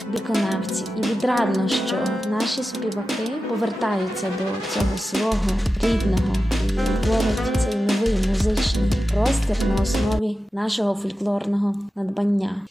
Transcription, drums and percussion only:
0.00 closed hi-hat medium
0.17 closed hi-hat medium
0.35 snare loud
0.35 closed hi-hat medium
0.52 closed hi-hat medium
0.69 closed hi-hat medium
0.86 closed hi-hat medium
1.03 snare loud
1.03 closed hi-hat medium
1.20 closed hi-hat medium
1.37 closed hi-hat medium
1.55 closed hi-hat medium
1.72 snare loud
1.72 closed hi-hat medium
1.89 closed hi-hat medium
2.06 closed hi-hat medium
2.23 closed hi-hat medium
2.40 snare loud
2.40 closed hi-hat medium
2.58 closed hi-hat medium
2.75 snare soft
2.75 closed hi-hat medium
2.92 closed hi-hat medium
3.09 snare loud
3.09 closed hi-hat medium
3.26 closed hi-hat medium
4.63 snare medium
4.72 snare medium
4.80 kick loud
4.80 closed hi-hat loud
4.80 crash loud
4.80 ride medium
4.97 closed hi-hat medium
4.97 ride medium
5.14 snare loud
5.14 closed hi-hat loud
5.14 ride medium
5.32 snare medium
5.32 closed hi-hat medium
5.32 ride medium
5.41 snare soft
5.49 snare soft
5.49 closed hi-hat loud
5.49 ride medium
5.57 snare soft
5.66 kick loud
5.66 closed hi-hat medium
5.66 ride medium
5.74 ride soft
5.83 snare loud
5.83 closed hi-hat medium
5.83 ride medium
5.92 kick medium
6.00 closed hi-hat medium
6.00 ride medium
6.17 kick loud
6.17 closed hi-hat medium
6.17 ride medium
6.26 ride soft
6.34 closed hi-hat medium
6.34 ride medium
6.51 snare loud
6.51 closed hi-hat medium
6.51 ride medium
6.69 closed hi-hat medium
6.69 ride medium
6.77 snare soft
6.86 closed hi-hat medium
6.86 ride loud
7.03 kick loud
7.03 snare loud
7.03 closed hi-hat medium
7.03 ride medium
7.12 snare loud
7.12 ride medium
7.20 snare loud
7.20 closed hi-hat medium
7.20 ride medium
7.29 kick medium
7.29 snare loud
7.29 snare soft
7.29 ride medium
7.37 closed hi-hat medium
7.37 ride medium
7.55 kick loud
7.55 closed hi-hat medium
7.55 ride loud
7.72 closed hi-hat medium
7.72 ride medium
7.89 snare loud
7.89 closed hi-hat medium
7.89 ride medium
8.06 snare medium
8.06 closed hi-hat medium
8.06 ride medium
8.15 snare soft
8.23 snare soft
8.23 closed hi-hat medium
8.23 ride medium
8.33 snare soft
8.40 kick loud
8.40 closed hi-hat medium
8.40 ride medium
8.49 ride soft
8.57 snare loud
8.57 closed hi-hat medium
8.57 ride medium
8.66 kick medium
8.75 closed hi-hat medium
8.75 ride medium
8.92 kick loud
8.92 closed hi-hat medium
8.92 ride medium
9.01 ride soft
9.08 closed hi-hat medium
9.08 ride medium
9.25 snare loud
9.25 closed hi-hat medium
9.25 ride medium
9.42 closed hi-hat medium
9.42 ride medium
9.52 snare soft
9.60 closed hi-hat medium
9.60 ride medium
9.77 kick loud
9.77 closed hi-hat medium
9.77 ride medium
9.86 ride soft
9.94 snare loud
9.94 closed hi-hat medium
9.94 ride medium
10.03 kick medium
10.03 snare soft
10.12 closed hi-hat medium
10.12 ride medium

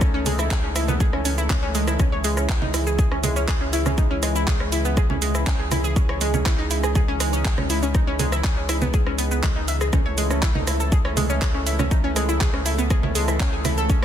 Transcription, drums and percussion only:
0.01 kick loud
0.01 cross-stick soft
0.01 shaker medium
0.26 open hi-hat loud
0.26 low conga medium
0.26 shaker medium
0.39 cross-stick medium
0.39 shaker medium
0.51 kick loud
0.51 clap loud
0.51 shaker medium
0.76 cross-stick medium
0.76 open hi-hat medium
0.76 shaker medium
0.88 low conga medium
0.88 shaker medium
1.00 kick loud
1.00 shaker medium
1.13 cross-stick soft
1.25 open hi-hat loud
1.25 shaker medium
1.38 shaker medium
1.50 kick loud
1.50 cross-stick medium
1.50 clap loud
1.50 low conga medium
1.50 shaker medium
1.75 open hi-hat medium
1.75 shaker medium
1.88 cross-stick soft
1.88 shaker medium
1.99 kick loud
1.99 cross-stick soft
1.99 low conga medium
1.99 shaker medium
2.24 open hi-hat loud
2.24 shaker medium
2.37 cross-stick soft
2.37 shaker medium
2.49 kick loud
2.49 clap loud
2.49 shaker medium
2.62 low conga medium
2.74 cross-stick medium
2.74 open hi-hat medium
2.74 shaker medium
2.87 shaker medium
2.99 kick loud
2.99 shaker medium
3.12 cross-stick soft
3.24 open hi-hat loud
3.24 low conga medium
3.24 shaker medium
3.36 shaker medium
3.48 kick loud
3.48 cross-stick medium
3.48 clap loud
3.48 shaker medium
3.73 open hi-hat loud
3.73 shaker medium
3.86 cross-stick soft
3.86 low conga medium
3.86 shaker medium
3.98 kick loud
3.98 shaker medium
4.23 cross-stick medium
4.23 open hi-hat loud
4.23 shaker medium
4.36 shaker medium
4.47 kick loud
4.47 clap loud
4.47 low conga medium
4.47 shaker medium
4.60 cross-stick medium
4.72 open hi-hat loud
4.72 shaker medium
4.85 shaker medium
4.97 kick loud
4.97 cross-stick medium
4.97 shaker medium
5.10 low conga medium
5.22 open hi-hat loud
5.22 shaker medium
5.35 cross-stick soft
5.35 shaker medium
5.47 kick loud
5.47 clap loud
5.47 shaker medium
5.71 cross-stick medium
5.71 open hi-hat loud
5.71 low conga medium
5.71 shaker medium
5.84 shaker medium
5.96 kick loud
5.96 shaker medium
6.09 cross-stick medium
6.21 open hi-hat loud
6.21 shaker medium
6.34 low conga medium
6.34 shaker medium
6.46 kick loud
6.46 cross-stick medium
6.46 clap loud
6.46 shaker medium
6.71 open hi-hat loud
6.71 shaker medium
6.83 cross-stick medium
6.83 shaker medium
6.95 kick loud
6.95 low conga loud
6.95 shaker medium
7.20 cross-stick medium
7.20 open hi-hat loud
7.20 shaker medium
7.33 shaker medium
7.45 kick loud
7.45 clap loud
7.45 shaker medium
7.58 cross-stick medium
7.58 low conga medium
7.70 open hi-hat loud
7.70 shaker medium
7.83 shaker medium
7.95 kick loud
7.95 cross-stick medium
7.95 shaker medium
8.19 open hi-hat loud
8.19 low conga medium
8.19 shaker medium
8.32 cross-stick medium
8.32 shaker medium
8.44 kick loud
8.44 clap loud
8.44 shaker medium
8.69 cross-stick medium
8.69 open hi-hat loud
8.69 shaker medium
8.82 low conga loud
8.82 shaker medium
8.94 kick loud
8.94 shaker medium
9.07 cross-stick medium
9.19 open hi-hat loud
9.19 shaker medium
9.31 shaker medium
9.43 kick loud
9.43 cross-stick medium
9.43 clap loud
9.43 low conga loud
9.43 shaker medium
9.68 open hi-hat medium
9.68 shaker medium
9.81 cross-stick medium
9.81 shaker medium
9.93 kick loud
9.93 cross-stick medium
9.93 low conga loud
9.93 shaker medium
10.18 open hi-hat loud
10.18 shaker medium
10.31 cross-stick medium
10.31 shaker medium
10.43 kick loud
10.43 clap loud
10.43 shaker medium
10.55 low conga loud
10.67 cross-stick medium
10.67 open hi-hat medium
10.67 shaker medium
10.80 shaker medium
10.92 kick loud
10.92 shaker medium
11.05 cross-stick medium
11.17 open hi-hat loud
11.17 low conga loud
11.17 shaker medium
11.30 shaker medium
11.42 kick loud
11.42 cross-stick medium
11.42 clap loud
11.42 shaker medium
11.67 open hi-hat medium
11.67 shaker medium
11.79 cross-stick medium
11.79 low conga loud
11.79 shaker medium
11.91 kick loud
11.91 shaker medium
12.16 cross-stick medium
12.16 open hi-hat loud
12.16 shaker medium
12.29 shaker medium
12.41 kick loud
12.41 clap loud
12.41 low conga loud
12.41 shaker medium
12.54 cross-stick medium
12.66 open hi-hat medium
12.66 shaker medium
12.79 shaker medium
12.90 kick loud
12.90 cross-stick medium
12.90 shaker medium
13.03 low conga medium
13.15 open hi-hat loud
13.15 shaker medium
13.28 cross-stick medium
13.28 shaker medium
13.40 kick loud
13.40 clap loud
13.40 shaker medium
13.65 cross-stick medium
13.65 open hi-hat medium
13.65 low conga loud
13.65 shaker medium
13.78 shaker medium
13.90 kick loud
13.90 shaker medium

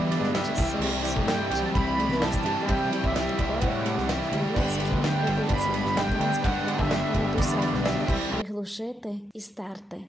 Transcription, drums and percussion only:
0.12 snare soft
0.12 ride medium
0.24 snare soft
0.35 snare loud
0.35 ride loud
0.58 kick loud
0.58 ride medium
0.82 crash loud
1.05 ride medium
1.17 kick medium
1.28 snare loud
1.28 ride loud
1.51 ride medium
1.75 kick loud
1.75 ride loud
2.00 ride medium
2.11 snare soft
2.22 snare loud
2.22 ride loud
2.34 kick medium
2.34 snare soft
2.46 ride medium
2.69 kick loud
2.69 ride loud
2.93 ride medium
3.04 kick medium
3.16 snare loud
3.16 ride loud
3.39 kick medium
3.39 ride medium
3.61 kick loud
3.61 ride loud
3.86 snare soft
3.86 ride medium
3.98 snare soft
4.09 snare loud
4.09 ride loud
4.22 snare soft
4.33 ride medium
4.56 kick loud
4.56 crash loud
4.80 ride medium
4.92 kick medium
5.04 snare loud
5.04 ride loud
5.27 ride medium
5.49 kick loud
5.49 ride loud
5.74 snare soft
5.74 ride medium
5.86 snare soft
5.97 snare loud
5.97 ride loud
6.09 kick medium
6.09 snare soft
6.21 ride medium
6.44 kick loud
6.44 ride loud
6.68 ride medium
6.79 kick medium
6.91 snare loud
6.91 ride loud
7.14 kick medium
7.14 ride medium
7.38 kick loud
7.38 ride loud
7.62 snare soft
7.62 ride medium
7.74 snare soft
7.85 snare loud
7.85 ride loud
7.98 snare soft
8.08 kick loud
8.08 crash loud

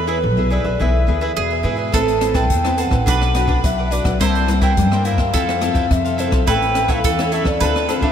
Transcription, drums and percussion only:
1.94 kick medium
1.94 cross-stick medium
1.94 closed hi-hat medium
2.08 closed hi-hat soft
2.21 cross-stick medium
2.21 closed hi-hat soft
2.35 kick medium
2.35 cross-stick medium
2.35 closed hi-hat soft
2.50 kick medium
2.50 closed hi-hat medium
2.65 cross-stick medium
2.65 closed hi-hat soft
2.78 closed hi-hat medium
2.91 kick medium
2.91 cross-stick medium
3.07 kick medium
3.07 closed hi-hat medium
3.22 cross-stick medium
3.35 cross-stick medium
3.35 closed hi-hat soft
3.48 kick medium
3.64 kick medium
3.64 cross-stick medium
3.64 closed hi-hat medium
3.92 closed hi-hat soft
4.05 kick medium
4.05 cross-stick medium
4.05 closed hi-hat soft
4.21 kick medium
4.21 cross-stick medium
4.21 closed hi-hat medium
4.35 closed hi-hat soft
4.48 cross-stick medium
4.48 closed hi-hat soft
4.62 kick medium
4.62 cross-stick medium
4.62 closed hi-hat soft
4.77 kick medium
4.77 closed hi-hat medium
4.92 cross-stick medium
5.05 closed hi-hat soft
5.18 kick medium
5.18 cross-stick medium
5.34 kick medium
5.34 closed hi-hat medium
5.49 cross-stick medium
5.49 closed hi-hat soft
5.62 cross-stick medium
5.62 closed hi-hat soft
5.75 kick medium
5.75 closed hi-hat soft
5.91 kick medium
5.91 cross-stick medium
5.91 closed hi-hat medium
6.05 closed hi-hat soft
6.19 closed hi-hat soft
6.32 kick medium
6.32 cross-stick medium
6.32 closed hi-hat soft
6.48 kick medium
6.48 cross-stick medium
6.48 closed hi-hat medium
6.62 closed hi-hat soft
6.75 cross-stick medium
6.75 closed hi-hat soft
6.88 kick medium
6.88 cross-stick medium
6.88 closed hi-hat soft
7.04 kick medium
7.04 closed hi-hat medium
7.19 cross-stick medium
7.19 closed hi-hat soft
7.32 closed hi-hat soft
7.45 kick medium
7.45 cross-stick medium
7.61 kick medium
7.61 closed hi-hat medium
7.76 cross-stick medium
7.89 cross-stick medium
7.89 closed hi-hat soft
8.02 kick medium

